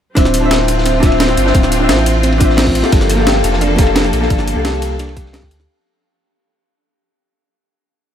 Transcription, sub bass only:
0.17 1.36 D1 loud
1.37 1.53 G1 loud
1.55 1.91 D1 loud
1.89 2.83 A1 medium
2.92 3.43 G1 loud
3.44 4.12 F1 loud
4.13 4.29 A#1 medium
4.30 4.55 G1 loud
4.56 5.44 C2 medium
5.42 5.67 D2 loud

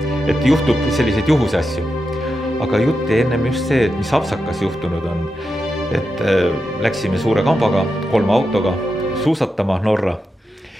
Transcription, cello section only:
0.00 1.57 D4 medium
1.57 3.71 C4 medium
3.75 4.87 G3 medium
5.43 5.95 D4 medium
5.99 6.99 C4 medium
7.00 7.07 C4 soft
7.08 8.16 A#3 medium
8.17 8.70 A3 medium
8.70 9.26 C4 medium

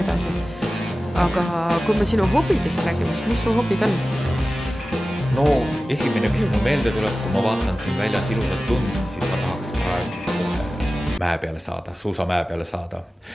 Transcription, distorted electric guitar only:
0.08 0.34 F2 loud
0.08 0.35 F3 loud
0.35 muted distorted electric guitar stroke medium
0.62 0.88 A2 medium
0.62 0.89 A3 loud
0.89 1.10 F2 medium
1.15 1.42 G2 medium
1.15 1.42 G3 medium
1.42 muted distorted electric guitar stroke medium
1.69 1.96 D3 medium
1.69 1.96 D4 loud
1.96 2.18 F2 medium
2.23 2.49 C3 loud
2.23 2.50 C4 loud
2.50 2.76 F2 medium
2.50 2.77 F3 loud
2.77 2.99 F2 medium
3.04 3.29 D3 medium
3.04 3.30 D4 loud
3.29 3.83 A2 medium
3.29 3.84 A3 loud
3.83 4.37 C3 medium
3.83 4.38 C4 loud
4.38 4.64 C3 loud
4.38 4.65 C4 loud
4.65 muted distorted electric guitar stroke medium
4.92 5.18 F3 medium
4.92 5.19 F4 loud
5.20 5.41 C3 medium
5.46 5.72 D#3 medium
5.46 5.72 D#4 loud
5.73 muted distorted electric guitar stroke medium
5.99 6.25 A#3 medium
5.99 6.26 A#4 loud
6.26 6.48 C3 medium
6.53 6.79 G3 loud
6.53 6.79 G4 loud
6.80 7.05 C3 medium
6.80 7.07 C4 medium
7.06 7.28 C3 medium
7.34 7.60 A#3 medium
7.34 7.60 A#4 loud
7.61 muted distorted electric guitar stroke medium
7.86 8.13 C4 medium
7.86 8.13 C5 loud
8.15 8.36 C3 medium
8.41 8.67 C3 medium
8.41 8.67 C4 loud
8.68 8.93 G2 loud
8.68 8.94 G3 loud
8.95 muted distorted electric guitar stroke medium
9.21 9.47 C3 medium
9.21 9.47 C4 loud
9.48 9.69 G2 medium
9.75 10.00 A#2 medium
9.75 10.01 A#3 loud
10.03 muted distorted electric guitar stroke medium
10.27 10.53 F3 loud
10.27 10.53 F4 loud
10.54 10.75 G2 medium
10.81 11.06 D3 loud
10.81 11.07 D4 loud
11.07 11.18 G2 medium
11.07 11.18 G3 loud

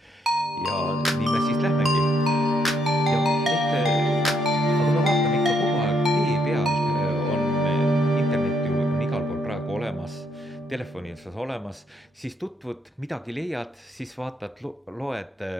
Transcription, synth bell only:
0.26 0.64 A#5 medium
0.65 1.22 C6 medium
1.26 1.83 D6 medium
1.85 2.23 C6 loud
2.26 2.83 A#5 medium
2.86 3.05 A5 medium
3.06 3.25 G5 medium
3.26 3.45 A#5 medium
3.46 3.84 F5 loud
3.85 4.42 G5 medium
4.46 5.02 A5 medium
5.06 5.44 G5 medium
5.46 6.02 F5 medium
6.05 6.25 A5 medium
6.66 7.82 A#5 medium

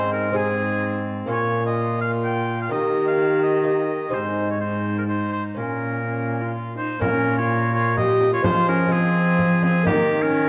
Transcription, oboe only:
0.00 0.11 C5 medium
0.12 0.38 A#4 medium
0.36 1.07 G#4 medium
1.30 1.63 C#5 medium
1.66 2.00 D#5 medium
2.01 2.11 F5 medium
2.25 2.59 G5 medium
2.62 2.71 F5 medium
2.71 3.06 D#5 medium
3.08 3.42 F5 medium
3.43 3.66 D#5 medium
3.66 4.15 D#5 medium
4.14 4.49 C5 medium
4.50 4.60 C#5 medium
4.61 4.96 C5 medium
4.98 5.03 A#4 medium
5.08 5.31 C5 medium
5.32 5.43 C5 medium
5.57 6.51 A#4 medium
6.78 7.00 C5 medium
7.02 7.37 A#4 medium
7.38 7.72 C#5 medium
7.73 7.96 C#5 medium
7.97 8.32 D#5 medium
8.33 8.43 C#5 medium
8.44 8.67 C5 medium
8.68 8.93 A#4 medium
8.92 9.63 G#4 medium
9.63 9.86 G#4 medium
9.86 10.24 G4 medium
10.22 10.49 A#4 medium

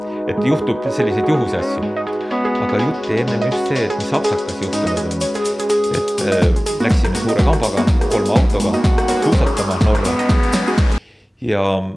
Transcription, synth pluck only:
0.37 0.46 G#3 medium
0.51 0.56 D#5 loud
0.62 0.71 G#4 medium
0.86 0.95 C#5 medium
1.00 1.04 G#4 loud
1.24 1.28 G#4 medium
1.34 1.38 G#4 loud
1.83 1.92 G#3 medium
1.96 2.01 D#5 loud
2.07 2.16 G#4 medium
2.31 2.40 C#5 medium
2.45 2.49 G#4 loud
2.69 2.73 G#4 medium
2.79 2.83 G#4 loud
3.28 3.37 G#3 medium
3.42 3.46 D#5 loud
3.52 3.61 G#4 medium
3.76 3.85 C#5 medium
3.90 3.94 G#4 loud
4.14 4.19 G#4 medium
4.24 4.28 G#4 loud
4.73 4.82 G#3 medium
4.87 4.91 D#5 loud
4.97 5.06 G#4 medium
5.21 5.30 C#5 medium
5.35 5.40 G#4 loud
5.59 5.64 G#4 medium
5.70 5.73 G#4 loud
6.18 6.27 G#3 medium
6.32 6.36 D#5 loud
6.56 6.61 G#4 medium
6.66 6.70 G#4 loud
7.15 7.24 G#3 medium
7.29 7.33 D#5 loud
7.39 7.48 G#4 medium
7.63 7.72 C#5 medium
7.77 7.81 G#4 loud
8.01 8.06 G#4 medium
8.11 8.15 G#4 loud
8.60 8.69 G#3 medium
8.74 8.78 D#5 loud
8.84 8.93 G#4 medium
9.08 9.17 C#5 medium
9.22 9.27 G#4 loud
9.46 9.51 G#4 medium
9.57 9.60 G#4 loud
10.05 10.14 G#3 medium
10.19 10.23 D#5 loud
10.29 10.38 G#4 medium
10.53 10.63 C#5 medium
10.67 10.72 G#4 loud
10.92 10.96 G#4 medium

